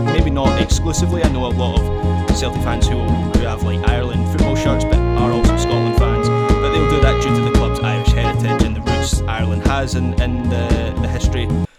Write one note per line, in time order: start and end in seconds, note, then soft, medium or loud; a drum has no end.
0.00 0.68 G#3 medium
0.00 0.68 A#3 medium
0.00 0.68 C#4 medium
0.00 0.42 F4 medium
0.07 0.14 F3 medium
0.07 0.14 C#4 medium
0.07 0.14 G#4 loud
0.07 closed hi-hat medium
0.18 0.36 D#1 medium
0.18 kick medium
0.18 snare medium
0.18 high conga medium
0.45 0.62 E1 medium
0.45 0.62 F3 medium
0.45 0.62 C#4 loud
0.45 0.62 G#4 loud
0.45 snare medium
0.45 high conga medium
0.45 low conga medium
0.60 snare medium
0.71 0.89 F1 medium
0.71 4.88 F3 medium
0.71 4.88 C4 medium
0.71 4.88 D#4 medium
0.71 4.88 G#4 medium
0.71 kick loud
0.71 closed hi-hat medium
0.71 muted conga soft
0.71 low conga medium
0.98 1.15 F2 medium
0.98 open hi-hat medium
0.98 muted conga soft
0.98 high conga medium
1.12 closed hi-hat medium
1.12 high conga medium
1.24 1.41 F1 medium
1.24 kick loud
1.24 snare loud
1.24 clap loud
1.24 closed hi-hat medium
1.50 1.68 F2 loud
1.50 open hi-hat medium
1.50 muted conga soft
1.66 snare soft
1.66 closed hi-hat soft
1.76 1.94 F1 medium
1.76 kick loud
1.76 closed hi-hat medium
2.03 2.21 F2 medium
2.03 open hi-hat medium
2.03 high conga medium
2.18 closed hi-hat medium
2.29 2.47 D#1 medium
2.29 kick medium
2.29 snare medium
2.29 clap medium
2.29 closed hi-hat medium
2.29 high conga medium
2.56 2.73 E1 medium
2.56 open hi-hat medium
2.56 muted conga soft
2.56 high conga medium
2.56 low conga medium
2.71 closed hi-hat soft
2.82 3.11 F1 medium
2.82 kick loud
2.82 closed hi-hat medium
2.82 muted conga soft
2.82 low conga medium
3.08 3.27 F2 medium
3.08 open hi-hat medium
3.08 high conga medium
3.23 closed hi-hat medium
3.23 high conga medium
3.35 3.52 F1 medium
3.35 kick loud
3.35 snare loud
3.35 clap loud
3.35 closed hi-hat medium
3.61 3.79 F2 loud
3.61 open hi-hat medium
3.61 muted conga soft
3.76 snare soft
3.76 closed hi-hat soft
3.87 4.05 F1 medium
3.87 kick loud
3.87 closed hi-hat medium
4.13 4.42 F2 medium
4.13 open hi-hat medium
4.13 high conga medium
4.29 closed hi-hat medium
4.39 4.57 G#1 loud
4.39 4.97 D#4 medium
4.39 kick medium
4.39 snare medium
4.39 clap medium
4.39 closed hi-hat medium
4.39 high conga medium
4.66 4.84 A1 medium
4.66 open hi-hat medium
4.66 muted conga soft
4.66 high conga medium
4.66 low conga medium
4.81 closed hi-hat soft
4.92 5.21 A#1 medium
4.92 9.09 G#3 medium
4.92 9.09 A#3 medium
4.92 9.09 C#4 medium
4.92 5.46 F4 loud
4.92 kick loud
4.92 closed hi-hat medium
4.92 muted conga soft
4.92 low conga medium
5.18 5.37 A#2 loud
5.18 open hi-hat medium
5.18 high conga medium
5.33 closed hi-hat medium
5.33 high conga medium
5.45 5.63 A#1 loud
5.45 5.96 F4 medium
5.45 kick loud
5.45 snare loud
5.45 clap loud
5.45 closed hi-hat medium
5.71 5.89 A#2 loud
5.71 open hi-hat medium
5.71 muted conga soft
5.86 closed hi-hat soft
5.97 6.15 A#1 medium
5.97 8.58 G#4 loud
5.97 kick loud
5.97 closed hi-hat medium
5.97 muted conga soft
6.23 6.41 A#2 medium
6.23 open hi-hat medium
6.23 high conga medium
6.38 closed hi-hat medium
6.49 6.67 G#1 medium
6.49 kick medium
6.49 snare medium
6.49 clap medium
6.49 closed hi-hat medium
6.49 muted conga soft
6.49 high conga medium
6.76 6.94 A1 loud
6.76 open hi-hat medium
6.76 high conga medium
6.76 low conga medium
6.91 closed hi-hat soft
7.02 7.20 A#1 medium
7.02 kick loud
7.02 closed hi-hat medium
7.02 muted conga soft
7.02 low conga medium
7.28 7.47 A#2 loud
7.28 open hi-hat medium
7.28 muted conga soft
7.28 high conga medium
7.43 closed hi-hat medium
7.43 high conga medium
7.55 7.73 A#1 loud
7.55 kick loud
7.55 snare loud
7.55 clap loud
7.55 closed hi-hat medium
7.81 7.99 A#2 medium
7.81 open hi-hat medium
7.96 snare soft
7.96 closed hi-hat soft
8.07 8.25 A#1 loud
8.07 kick loud
8.07 closed hi-hat medium
8.07 high conga medium
8.22 8.30 F3 medium
8.22 8.30 C#4 medium
8.22 8.30 G#4 loud
8.34 8.52 A#2 loud
8.34 open hi-hat medium
8.34 high conga medium
8.48 8.56 F3 medium
8.48 8.56 C#4 medium
8.48 8.56 G#4 medium
8.48 closed hi-hat medium
8.60 8.78 D#1 medium
8.60 kick medium
8.60 snare loud
8.60 clap medium
8.60 closed hi-hat medium
8.60 muted conga soft
8.60 high conga medium
8.86 9.04 E1 medium
8.86 9.03 F3 medium
8.86 9.03 C#4 loud
8.86 9.03 G#4 loud
8.86 open hi-hat medium
8.86 high conga medium
8.86 low conga medium
9.02 closed hi-hat soft
9.12 9.30 F1 medium
9.12 11.65 F3 medium
9.12 11.65 C4 medium
9.12 11.65 D#4 medium
9.12 11.65 G#4 medium
9.12 kick medium
9.12 closed hi-hat medium
9.12 muted conga soft
9.12 low conga medium
9.39 9.57 F2 medium
9.39 open hi-hat medium
9.39 high conga medium
9.53 closed hi-hat soft
9.53 high conga medium
9.65 9.83 F1 medium
9.65 kick loud
9.65 snare loud
9.65 clap loud
9.65 closed hi-hat medium
9.91 10.10 F2 loud
9.91 open hi-hat medium
9.91 muted conga soft
10.07 closed hi-hat soft
10.17 10.36 F1 medium
10.17 kick loud
10.17 closed hi-hat medium
10.17 muted conga soft
10.44 10.63 F2 medium
10.44 open hi-hat medium
10.44 muted conga soft
10.44 high conga medium
10.59 closed hi-hat medium
10.70 10.89 D#1 medium
10.70 kick medium
10.70 snare medium
10.70 clap medium
10.70 closed hi-hat medium
10.70 muted conga soft
10.70 high conga medium
10.97 11.15 E1 medium
10.97 open hi-hat medium
10.97 muted conga soft
10.97 high conga medium
10.97 low conga medium
11.13 closed hi-hat soft
11.24 11.52 F1 medium
11.24 kick loud
11.24 closed hi-hat medium
11.24 muted conga soft
11.24 low conga medium
11.50 11.65 F2 medium
11.50 open hi-hat medium
11.50 muted conga soft
11.50 high conga medium